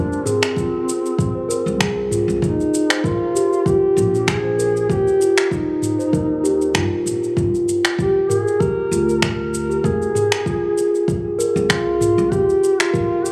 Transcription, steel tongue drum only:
0, 0, Header, 1, 2, 480
1, 0, Start_track
1, 0, Tempo, 618557
1, 1878, Time_signature, 4, 2, 24, 8
1, 10332, End_track
2, 0, Start_track
2, 0, Title_t, "Steel tongue drum"
2, 0, Program_c, 0, 114
2, 0, Note_on_c, 0, 70, 96
2, 186, Note_off_c, 0, 70, 0
2, 198, Note_on_c, 0, 68, 96
2, 322, Note_off_c, 0, 68, 0
2, 439, Note_on_c, 0, 65, 82
2, 563, Note_off_c, 0, 65, 0
2, 1049, Note_on_c, 0, 72, 74
2, 1147, Note_off_c, 0, 72, 0
2, 1155, Note_on_c, 0, 70, 105
2, 1385, Note_off_c, 0, 70, 0
2, 1397, Note_on_c, 0, 68, 100
2, 1522, Note_off_c, 0, 68, 0
2, 1636, Note_on_c, 0, 65, 73
2, 1761, Note_off_c, 0, 65, 0
2, 2247, Note_on_c, 0, 72, 76
2, 2346, Note_off_c, 0, 72, 0
2, 2358, Note_on_c, 0, 70, 104
2, 2587, Note_off_c, 0, 70, 0
2, 2595, Note_on_c, 0, 67, 103
2, 2721, Note_off_c, 0, 67, 0
2, 2837, Note_on_c, 0, 65, 89
2, 2962, Note_off_c, 0, 65, 0
2, 3448, Note_on_c, 0, 72, 68
2, 3547, Note_off_c, 0, 72, 0
2, 3555, Note_on_c, 0, 70, 94
2, 3786, Note_off_c, 0, 70, 0
2, 3797, Note_on_c, 0, 67, 96
2, 3922, Note_off_c, 0, 67, 0
2, 4036, Note_on_c, 0, 65, 71
2, 4161, Note_off_c, 0, 65, 0
2, 4648, Note_on_c, 0, 72, 78
2, 4746, Note_off_c, 0, 72, 0
2, 4756, Note_on_c, 0, 70, 109
2, 4986, Note_off_c, 0, 70, 0
2, 4996, Note_on_c, 0, 67, 102
2, 5121, Note_off_c, 0, 67, 0
2, 5238, Note_on_c, 0, 65, 82
2, 5362, Note_off_c, 0, 65, 0
2, 5717, Note_on_c, 0, 65, 77
2, 5842, Note_off_c, 0, 65, 0
2, 6328, Note_on_c, 0, 67, 70
2, 6427, Note_off_c, 0, 67, 0
2, 6435, Note_on_c, 0, 70, 97
2, 6665, Note_off_c, 0, 70, 0
2, 6674, Note_on_c, 0, 67, 110
2, 6800, Note_off_c, 0, 67, 0
2, 6915, Note_on_c, 0, 65, 78
2, 7041, Note_off_c, 0, 65, 0
2, 7523, Note_on_c, 0, 67, 79
2, 7624, Note_off_c, 0, 67, 0
2, 7634, Note_on_c, 0, 70, 102
2, 7865, Note_off_c, 0, 70, 0
2, 7876, Note_on_c, 0, 68, 97
2, 8001, Note_off_c, 0, 68, 0
2, 8116, Note_on_c, 0, 65, 86
2, 8241, Note_off_c, 0, 65, 0
2, 8727, Note_on_c, 0, 68, 72
2, 8826, Note_off_c, 0, 68, 0
2, 8836, Note_on_c, 0, 70, 102
2, 9066, Note_off_c, 0, 70, 0
2, 9077, Note_on_c, 0, 68, 102
2, 9202, Note_off_c, 0, 68, 0
2, 9318, Note_on_c, 0, 65, 74
2, 9442, Note_off_c, 0, 65, 0
2, 9929, Note_on_c, 0, 67, 74
2, 10027, Note_off_c, 0, 67, 0
2, 10036, Note_on_c, 0, 70, 103
2, 10266, Note_off_c, 0, 70, 0
2, 10276, Note_on_c, 0, 67, 105
2, 10332, Note_off_c, 0, 67, 0
2, 10332, End_track
0, 0, End_of_file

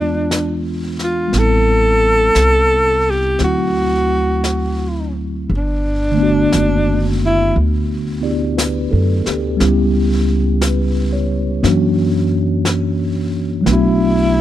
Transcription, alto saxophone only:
0, 0, Header, 1, 2, 480
1, 0, Start_track
1, 0, Key_signature, 1, "major"
1, 0, Tempo, 1022147
1, 622, Time_signature, 4, 2, 24, 8
1, 1104, Tempo, 1038062
1, 3984, Tempo, 1016949
1, 6733, End_track
2, 0, Start_track
2, 0, Title_t, "Alto saxophone"
2, 0, Program_c, 0, 65
2, 0, Note_on_c, 0, 62, 81
2, 289, Note_off_c, 0, 62, 0
2, 488, Note_on_c, 0, 65, 68
2, 651, Note_on_c, 0, 69, 90
2, 658, Note_off_c, 0, 65, 0
2, 1451, Note_on_c, 0, 67, 70
2, 1458, Note_off_c, 0, 69, 0
2, 1598, Note_off_c, 0, 67, 0
2, 1608, Note_on_c, 0, 66, 72
2, 2385, Note_off_c, 0, 66, 0
2, 2592, Note_on_c, 0, 62, 76
2, 3349, Note_off_c, 0, 62, 0
2, 3374, Note_on_c, 0, 64, 74
2, 3512, Note_off_c, 0, 64, 0
2, 6411, Note_on_c, 0, 64, 82
2, 6733, Note_off_c, 0, 64, 0
2, 6733, End_track
0, 0, End_of_file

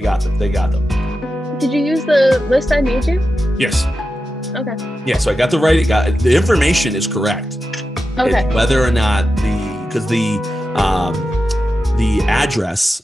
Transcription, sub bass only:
0, 0, Header, 1, 2, 480
1, 0, Start_track
1, 0, Key_signature, 5, "minor"
1, 0, Tempo, 705882
1, 615, Time_signature, 4, 2, 24, 8
1, 8547, End_track
2, 0, Start_track
2, 0, Title_t, "Sub bass"
2, 0, Program_c, 0, 38
2, 27, Note_on_c, 0, 32, 91
2, 354, Note_off_c, 0, 32, 0
2, 376, Note_on_c, 0, 35, 86
2, 590, Note_off_c, 0, 35, 0
2, 616, Note_on_c, 0, 32, 95
2, 733, Note_off_c, 0, 32, 0
2, 1814, Note_on_c, 0, 27, 93
2, 2029, Note_off_c, 0, 27, 0
2, 2054, Note_on_c, 0, 35, 77
2, 2269, Note_off_c, 0, 35, 0
2, 2293, Note_on_c, 0, 32, 91
2, 2411, Note_off_c, 0, 32, 0
2, 2536, Note_on_c, 0, 37, 97
2, 2653, Note_off_c, 0, 37, 0
2, 3497, Note_on_c, 0, 32, 89
2, 3613, Note_off_c, 0, 32, 0
2, 3869, Note_on_c, 0, 37, 91
2, 4195, Note_off_c, 0, 37, 0
2, 4217, Note_on_c, 0, 40, 80
2, 4430, Note_off_c, 0, 40, 0
2, 4456, Note_on_c, 0, 37, 95
2, 4572, Note_off_c, 0, 37, 0
2, 5657, Note_on_c, 0, 32, 96
2, 6003, Note_off_c, 0, 32, 0
2, 6030, Note_on_c, 0, 37, 86
2, 6356, Note_off_c, 0, 37, 0
2, 6376, Note_on_c, 0, 32, 101
2, 6493, Note_off_c, 0, 32, 0
2, 7336, Note_on_c, 0, 27, 91
2, 7452, Note_off_c, 0, 27, 0
2, 7707, Note_on_c, 0, 32, 93
2, 8034, Note_off_c, 0, 32, 0
2, 8055, Note_on_c, 0, 35, 87
2, 8270, Note_off_c, 0, 35, 0
2, 8295, Note_on_c, 0, 32, 98
2, 8412, Note_off_c, 0, 32, 0
2, 8547, End_track
0, 0, End_of_file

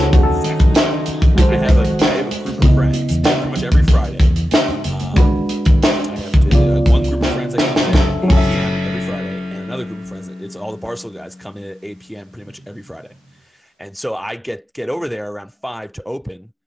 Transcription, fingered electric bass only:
0, 0, Header, 1, 3, 480
1, 0, Start_track
1, 0, Tempo, 624350
1, 101, Time_signature, 4, 2, 24, 8
1, 2981, Tempo, 643777
1, 3941, Tempo, 671141
1, 4901, Tempo, 710900
1, 5861, Tempo, 734394
1, 10301, End_track
2, 0, Start_track
2, 0, Title_t, "Fingered electric bass"
2, 0, Program_c, 0, 33
2, 103, Note_on_c, 0, 39, 92
2, 291, Note_off_c, 0, 39, 0
2, 462, Note_on_c, 0, 35, 88
2, 556, Note_off_c, 0, 35, 0
2, 940, Note_on_c, 0, 33, 81
2, 1034, Note_off_c, 0, 33, 0
2, 1062, Note_on_c, 0, 32, 94
2, 1249, Note_off_c, 0, 32, 0
2, 1300, Note_on_c, 0, 32, 92
2, 1582, Note_off_c, 0, 32, 0
2, 2019, Note_on_c, 0, 37, 94
2, 2207, Note_off_c, 0, 37, 0
2, 2383, Note_on_c, 0, 40, 77
2, 2475, Note_off_c, 0, 40, 0
2, 2860, Note_on_c, 0, 39, 82
2, 2956, Note_off_c, 0, 39, 0
2, 3221, Note_on_c, 0, 40, 88
2, 3408, Note_off_c, 0, 40, 0
2, 3583, Note_on_c, 0, 44, 82
2, 3676, Note_off_c, 0, 44, 0
2, 3705, Note_on_c, 0, 30, 80
2, 3944, Note_off_c, 0, 30, 0
2, 3944, Note_on_c, 0, 32, 100
2, 4130, Note_off_c, 0, 32, 0
2, 4301, Note_on_c, 0, 32, 84
2, 4393, Note_off_c, 0, 32, 0
2, 4782, Note_on_c, 0, 30, 85
2, 4878, Note_off_c, 0, 30, 0
2, 4908, Note_on_c, 0, 37, 92
2, 5091, Note_off_c, 0, 37, 0
2, 5141, Note_on_c, 0, 37, 84
2, 5422, Note_off_c, 0, 37, 0
2, 5865, Note_on_c, 0, 30, 80
2, 5997, Note_off_c, 0, 30, 0
2, 6105, Note_on_c, 0, 30, 92
2, 8737, Note_off_c, 0, 30, 0
2, 10301, End_track
3, 0, Start_track
3, 0, Title_t, "Muted fingered electric bass strokes"
3, 829, Note_on_c, 9, 29, 44
3, 906, Note_off_c, 9, 29, 0
3, 2746, Note_on_c, 9, 29, 45
3, 2823, Note_off_c, 9, 29, 0
3, 4663, Note_on_c, 9, 29, 40
3, 4735, Note_off_c, 9, 29, 0
3, 10301, End_track
0, 0, End_of_file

